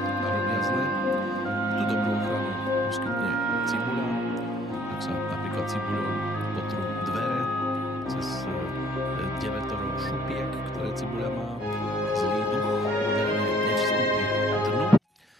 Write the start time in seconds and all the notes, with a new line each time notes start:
Already playing: G1 G2 F3 C4 F4 C5
0.18 A#3 C4 C5
0.59 C4 F4 C5
1.01 A#3 C4 C5
1.44 G#1 G#2 G#3 D#4 F5
1.86 C4 C5
2.24 C4 F4 C5
2.66 C4 C5
3.05 A#1 A#2 F3 A#3 C#4 A#4
3.48 C#4 D#4 A#4
3.89 C#4 F4 A#4
4.29 C#4 A#4
4.69 G#1 G#2 F3 C4 D#4
5.11 D#4 C5
5.52 D#4 F4 G4 C5
5.93 D#4 F4 C5
6.34 G#2 D#4 G#4
6.77 C#4 D#4 C5
7.18 C4 F4 C5
7.61 D#4 C5
8.05 C2 C3 D#3 G3 C4 D#4 G4
8.50 D#4 C5
8.95 C3 G4 C5
9.41 D#4 C5
9.85 G2 D#3
10.30 D#4 C5
10.73 F3 G4 C5
11.18 D#4 C5
11.59 G#1 G#2 C3 D#4 G#4 C5 G#5
11.81 C4 D#4 C5
12.03 D#4 G#4 C5
12.23 C4 D#4 C5
12.43 G#1 G#2 D#4 G#4
12.64 C4 D#4 C5
12.84 D#4 G#4 A#4 C#5 D#5 A#5
13.06 C4 D#4 C5
13.26 G#1 G#2 D#3 D#4 G#4 C5 D#5 C6
13.48 C4 D#4 C5
13.69 D#4 G#4 C5
13.90 C4 D#4 C5
14.10 G#1 G#2 D#4 G#4
14.31 C4 D#4 C5
14.51 D#4 G#4 C5 D#5 G#5
14.72 C4 D#4 C5
14.91 D#2 D#3 A#3 G4 A#4 D#5 A#5